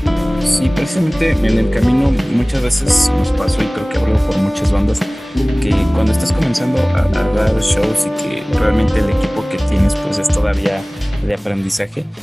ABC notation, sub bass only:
X:1
M:4/4
L:1/16
Q:"Swing 16ths" 1/4=85
K:C
V:1 name="Sub bass" clef=bass
D,,,3 z3 F,,,2 G,,,2 G,,,2 z A,,, G,,,2 | C,,3 z3 C,,2 z2 B,,,2 z2 A,,,2 | D,,3 z3 F,,2 G,,,3 G,,, z4 | C,,3 z3 C,,2 z2 B,,,2 z2 G,,,2 |]